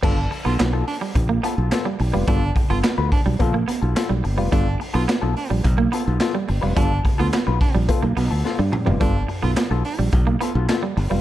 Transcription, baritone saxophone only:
X:1
M:4/4
L:1/16
Q:1/4=107
K:Gmix
V:1 name="Baritone saxophone"
D2 z F z2 D z8 z | D2 z F z2 D z8 z | D2 z F z2 D z8 z | D2 z F z2 D z8 z |
D2 z F z2 D z8 z |]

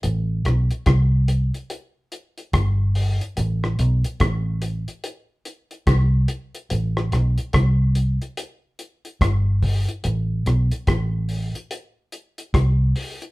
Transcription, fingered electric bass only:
X:1
M:4/4
L:1/16
Q:"Swing 16ths" 1/4=72
K:Am
V:1 name="Fingered electric bass" clef=bass
A,,,2 B,,, z C,,3 z4 z G,,,3 z | A,,,2 B,,, z A,,,3 z4 z C,,2 z2 | A,,,2 B,,, z C,,3 z4 z G,,,3 z | A,,,2 B,,, z A,,,3 z4 z C,,2 z2 |]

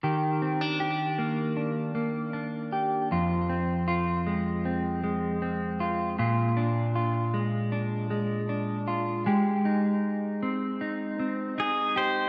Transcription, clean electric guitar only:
X:1
M:4/4
L:1/16
Q:1/4=78
K:Eb
V:1 name="Clean electric guitar"
[E,G]2 C D G2 B,2 D2 B,2 D2 G2 | [F,,F]2 C2 F2 A,2 C2 A,2 C2 F2 | [B,,F]2 D2 F2 A,2 D2 A,2 D2 F2 | [A,G]2 E4 C2 E2 C2 E2 G2 |]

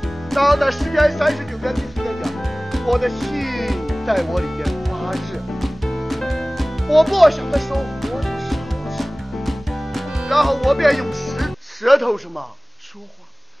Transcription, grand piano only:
X:1
M:4/4
L:1/16
Q:"Swing" 1/4=124
K:Ador
V:1 name="Grand piano"
[^G,B,DEB]2 z [G,B,DE^G]2 z [G,B,DEd]2 z [G,B,DEG]3 z [G,B,DEB]2 z | [A,CEGc]2 z [A,CEGB]2 z [A,CEGc]2 z [A,CEGc]3 z [A,CEGB]2 z | [A,CDFc]2 z [A,CDFA]2 z [A,CDFc]2 z [A,CDFc]3 z [A,CDFA]2 z | [B,CEGc]2 z [B,CEGd]2 z [B,CEGc]2 z [CEGBc]3 z [B,CEGc]2 z |
[A,CEGc]2 z [A,CEGd]2 z [A,CEGc]2 z [A,CEGd]3 z [A,CEGA]2 z | [DGB]2 z [DGB]2 z [DGA]2 z [A,CDFc]3 z [A,CDFc]2 z |]
V:2 name="Grand piano" clef=bass
E,6 z8 z2 | E,6 z8 z2 | D,6 z8 z2 | C,6 z8 z2 |
C,6 z8 z2 | D,6 z2 D,6 z2 |]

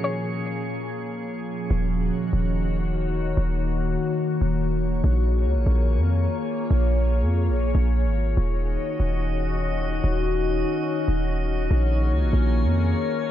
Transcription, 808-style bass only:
X:1
M:4/4
L:1/16
Q:1/4=144
K:Ebm
V:1 name="808-style bass" clef=bass
z16 | E,,,4 z2 E,,,8- E,,,2 | E,,,6 z4 E,,,6 | B,,,4 D,, B,,, B,,,3 F,,3 z4 |
B,,,4- B,,, F,,2- F,,/2 B,,,2- B,,,/2 B,,,3 A,,,3 | E,,,4 z2 E,,,8- E,,,2 | E,,,6 z4 E,,,6 | B,,,4 D,, B,,, B,,,3 F,,3 z4 |]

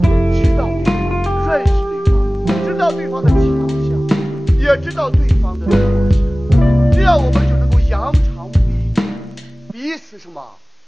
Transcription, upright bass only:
X:1
M:4/4
L:1/16
Q:"Swing 16ths" 1/4=74
K:F
V:1 name="Upright bass" clef=bass
F,,,2 F,,,4- F,,, z3 G,,,2 z4 | D,,4 z2 E,,2 z2 D,,2 G,,,2 ^C,,2 | C,,2 C,,4- C,, z3 A,,,2 z4 |]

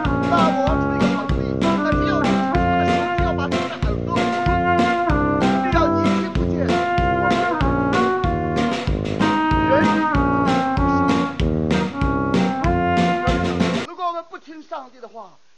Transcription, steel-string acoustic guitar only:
X:1
M:2/4
L:1/8
Q:1/4=95
K:Bbm
V:1 name="Steel-string acoustic guitar"
z [G,B,D] z [G,B,D] | z [=G,C=E] z [G,CE] | z [B,DF] z [=A,CF] | z [B,DF] z [B,DF] |
z [=G,C=E] z [G,CE] | z [=A,CF] z [A,CF] | z [B,DF] z [B,DF] | z [A,DE] z [A,DE] |
z [F,B,D] z [F,B,D] | z [G,B,E] z [G,B,E] | z [F,B,D] z [F,=A,C] |]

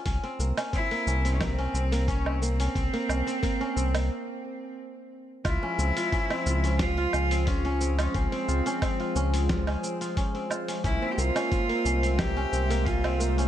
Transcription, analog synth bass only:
X:1
M:4/4
L:1/8
Q:"Swing 16ths" 1/4=89
K:none
V:1 name="Analog synth bass" clef=bass
C,, C,, z C,,2 C,,3 | C,, C,, z C,, z4 | _D,, D,, z D,,2 D,,3 | _D,, D,, z D,,2 z3 |
C,, C,, z C,,2 C,,3 |]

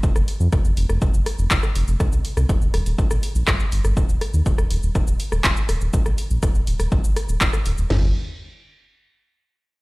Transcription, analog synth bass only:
X:1
M:4/4
L:1/16
Q:1/4=122
K:Eblyd
V:1 name="Analog synth bass" clef=bass
F,,, F,,, z F,, F,,, F,,, F,,, F,,, F,,, F,,, z F,,, F,,, z F,,, F,,, | C,, C,, z C,, E,,, E,,, E,,, E,,, B,,, B,,, z B,,, G,,, z G,,, G,,, | E,,, E,,, z E,, E,,, E,,, E,,, E,,, E,,, E,,, z E,,, E,,, z E,,, E,,, | B,,, B,,, z B,,, E,,, E,,, E,,, E,,, G,,, G,,, z E,,, E,,, z E,,, E,,, |
G,,,2 z12 z2 |]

